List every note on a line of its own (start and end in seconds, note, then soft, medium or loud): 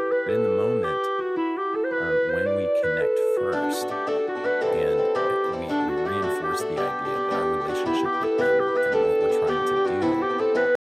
0.00 1.36 E4 medium
0.00 0.13 G4 medium
0.00 0.82 G4 medium
0.00 0.29 A4 medium
0.00 0.11 B4 medium
0.12 1.90 B4 medium
0.12 0.28 B4 medium
0.29 0.86 A4 loud
0.29 0.65 A4 medium
0.65 1.73 A4 medium
0.83 1.24 G4 medium
0.83 1.22 G4 loud
1.18 3.36 F#4 medium
1.18 1.37 F#4 medium
1.36 3.97 E4 loud
1.36 1.59 E4 loud
1.58 1.77 G4 medium
1.73 2.98 A4 medium
1.73 1.86 A4 medium
1.84 1.93 C5 medium
1.91 2.11 B4 medium
1.91 2.31 B4 loud
2.12 2.33 B4 medium
2.27 2.89 C5 medium
2.27 2.47 C5 loud
2.46 2.85 D5 loud
2.46 4.31 D5 loud
2.83 3.02 B4 loud
2.83 4.44 B4 medium
2.99 4.07 A4 medium
2.99 3.39 A4 loud
3.36 3.72 F#4 medium
3.36 3.56 F#4 medium
3.52 3.62 D3 medium
3.52 3.62 A3 medium
3.52 3.63 D4 medium
3.52 5.67 D4 medium
3.52 3.75 D4 loud
3.52 3.62 F#4 medium
3.52 3.61 A4 medium
3.62 3.81 D4 soft
3.62 3.81 F#4 soft
3.62 3.80 A4 medium
3.73 3.96 F#4 medium
3.73 3.90 F#4 medium
3.81 3.89 D4 soft
3.81 3.90 F#4 soft
3.81 3.89 A4 medium
3.89 4.06 A3 medium
3.89 4.06 D4 medium
3.89 4.06 F#4 medium
3.89 4.33 G4 medium
3.89 4.10 G4 medium
3.89 4.06 A4 medium
4.07 4.17 D3 medium
4.07 4.17 A3 medium
4.07 4.17 D4 medium
4.07 4.16 F#4 medium
4.07 4.61 A4 medium
4.07 4.15 A4 medium
4.07 4.27 A4 loud
4.16 4.36 D4 soft
4.16 4.35 F#4 soft
4.16 4.34 A4 soft
4.27 5.21 F#4 medium
4.27 4.47 F#4 medium
4.35 4.43 D4 soft
4.35 4.43 F#4 medium
4.35 4.44 A4 medium
4.43 4.61 A3 medium
4.43 4.61 D4 medium
4.43 4.61 F#4 medium
4.43 4.61 A4 medium
4.43 6.50 B4 medium
4.43 4.63 B4 medium
4.61 4.71 C3 medium
4.61 4.71 E3 medium
4.61 4.71 G3 medium
4.61 4.71 C4 medium
4.61 4.70 E4 medium
4.61 6.58 A4 loud
4.61 5.17 A4 loud
4.61 4.70 A4 medium
4.71 4.90 G3 soft
4.71 4.90 C4 soft
4.71 4.89 E4 medium
4.71 4.89 A4 soft
4.90 4.96 G3 medium
4.90 4.97 C4 soft
4.90 4.98 E4 soft
4.90 4.98 A4 medium
4.97 5.14 G3 soft
4.97 5.14 C4 medium
4.97 5.15 E4 medium
4.97 5.15 A4 medium
5.15 5.25 C3 medium
5.15 5.25 E3 medium
5.15 5.25 G3 medium
5.15 5.25 C4 medium
5.15 5.25 E4 medium
5.15 5.93 G4 medium
5.15 5.52 G4 loud
5.15 5.24 A4 medium
5.25 5.44 G3 soft
5.25 5.44 C4 medium
5.25 5.43 E4 soft
5.25 5.42 A4 medium
5.44 5.51 G3 soft
5.44 5.52 C4 soft
5.44 5.52 E4 medium
5.44 5.52 A4 medium
5.52 5.69 G3 medium
5.52 5.69 C4 medium
5.52 5.69 E4 medium
5.52 5.69 A4 medium
5.68 5.79 D3 medium
5.68 5.79 A3 medium
5.68 8.48 D4 medium
5.68 5.91 D4 loud
5.68 5.79 D4 medium
5.68 5.79 F#4 medium
5.68 5.78 A4 medium
5.79 5.97 D4 soft
5.79 5.96 F#4 soft
5.79 5.95 A4 medium
5.87 6.11 F#4 medium
5.87 6.08 F#4 medium
5.96 6.04 D4 soft
5.96 6.05 F#4 medium
5.96 6.05 A4 soft
6.05 6.21 A3 medium
6.05 6.22 D4 soft
6.05 6.22 F#4 medium
6.05 6.28 G4 medium
6.05 6.25 G4 medium
6.05 6.23 A4 medium
6.22 6.32 D3 medium
6.22 6.32 A3 medium
6.22 6.33 D4 medium
6.22 6.82 F#4 medium
6.22 6.33 F#4 medium
6.22 6.43 F#4 loud
6.22 6.32 A4 medium
6.33 6.52 D4 soft
6.33 6.52 F#4 soft
6.33 6.51 A4 medium
6.43 6.59 G4 medium
6.52 6.59 D4 soft
6.52 6.59 F#4 medium
6.52 6.60 A4 medium
6.58 6.77 A3 medium
6.58 6.76 D4 medium
6.58 6.77 F#4 medium
6.58 8.20 A4 medium
6.58 6.79 A4 medium
6.58 6.77 A4 medium
6.76 6.87 G3 medium
6.76 6.87 B3 medium
6.76 6.87 D4 medium
6.76 7.74 G4 medium
6.76 6.86 G4 medium
6.76 7.68 G4 loud
6.76 6.85 A4 medium
6.87 7.06 D4 soft
6.87 7.05 G4 soft
6.87 7.04 A4 medium
7.05 7.14 D4 soft
7.05 7.14 G4 medium
7.05 7.14 A4 medium
7.14 7.30 B3 medium
7.14 7.31 D4 soft
7.14 7.31 G4 medium
7.14 7.31 A4 medium
7.31 7.41 G3 medium
7.31 7.41 B3 medium
7.31 7.41 D4 medium
7.31 7.40 G4 medium
7.31 7.40 A4 medium
7.41 7.60 G4 soft
7.41 7.59 A4 medium
7.60 7.67 D4 medium
7.60 7.68 G4 medium
7.60 7.68 A4 medium
7.68 7.85 B3 medium
7.68 7.85 D4 medium
7.68 8.10 F#4 medium
7.68 7.84 F#4 medium
7.68 7.85 G4 medium
7.68 7.86 A4 medium
7.83 7.95 E3 medium
7.83 7.95 B3 medium
7.83 10.01 E4 medium
7.83 7.95 E4 medium
7.83 8.07 E4 loud
7.83 7.95 G4 medium
7.83 7.94 B4 medium
7.95 8.14 E4 soft
7.95 8.13 G4 medium
7.95 8.12 B4 medium
8.04 8.59 G4 medium
8.04 8.25 G4 medium
8.13 8.20 E4 medium
8.13 8.21 G4 medium
8.13 8.22 B4 medium
8.20 8.37 B3 medium
8.20 8.38 E4 medium
8.20 8.38 G4 medium
8.20 8.93 A4 medium
8.20 8.43 A4 loud
8.20 8.38 B4 medium
8.38 8.49 E3 medium
8.38 8.49 B3 medium
8.38 8.48 E4 medium
8.38 8.47 G4 medium
8.38 8.75 B4 medium
8.38 8.46 B4 medium
8.38 8.62 B4 loud
8.47 8.67 E4 soft
8.47 8.67 G4 soft
8.47 8.66 B4 soft
8.59 9.46 G4 medium
8.59 8.79 G4 medium
8.67 8.74 E4 soft
8.67 8.74 G4 soft
8.67 8.75 B4 medium
8.75 8.91 B3 medium
8.75 8.92 E4 medium
8.75 8.92 G4 medium
8.75 10.56 B4 medium
8.75 8.93 B4 medium
8.92 9.02 G3 medium
8.92 9.03 B3 medium
8.92 9.03 D4 medium
8.92 9.02 G4 medium
8.92 9.01 A4 medium
8.92 9.07 A4 medium
8.92 9.51 A4 loud
9.02 9.21 D4 soft
9.02 9.20 G4 medium
9.02 9.19 A4 medium
9.07 9.19 A4 medium
9.19 9.29 D4 soft
9.19 9.30 G4 soft
9.19 9.31 A4 medium
9.19 9.30 A4 medium
9.29 9.46 B3 medium
9.29 9.47 D4 medium
9.29 9.47 G4 medium
9.29 10.39 A4 medium
9.29 9.47 A4 medium
9.47 9.57 G3 medium
9.47 9.57 B3 medium
9.47 9.57 D4 medium
9.47 9.60 G4 medium
9.47 9.56 G4 medium
9.47 9.87 G4 loud
9.47 9.55 A4 medium
9.56 9.76 D4 soft
9.56 9.75 G4 soft
9.56 9.74 A4 medium
9.60 9.73 G4 medium
9.73 9.91 G4 loud
9.73 9.84 G4 soft
9.73 9.84 A4 medium
9.77 9.84 D4 soft
9.84 10.01 B3 medium
9.84 10.01 D4 medium
9.84 10.27 F#4 medium
9.84 10.04 F#4 loud
9.84 10.02 G4 medium
9.84 10.01 A4 medium
10.01 10.11 A2 medium
10.01 10.11 E3 medium
10.01 10.11 B3 medium
10.01 10.11 C4 medium
10.01 10.75 E4 medium
10.01 10.11 E4 medium
10.01 10.24 E4 loud
10.01 10.10 A4 medium
10.11 10.30 B3 soft
10.11 10.29 C4 medium
10.11 10.29 E4 medium
10.11 10.28 A4 medium
10.21 10.75 G4 medium
10.21 10.41 G4 loud
10.29 10.37 B3 soft
10.29 10.38 C4 medium
10.29 10.38 E4 medium
10.29 10.38 A4 medium
10.38 10.54 B3 medium
10.38 10.54 C4 medium
10.38 10.54 E4 medium
10.38 10.75 A4 medium
10.38 10.58 A4 loud
10.38 10.55 A4 medium
10.55 10.65 A2 medium
10.55 10.65 E3 medium
10.55 10.65 B3 medium
10.55 10.64 C4 medium
10.55 10.64 E4 medium
10.55 10.63 A4 medium
10.55 10.75 B4 loud
10.64 10.75 B3 soft
10.64 10.75 C4 soft
10.64 10.75 E4 soft
10.64 10.75 A4 medium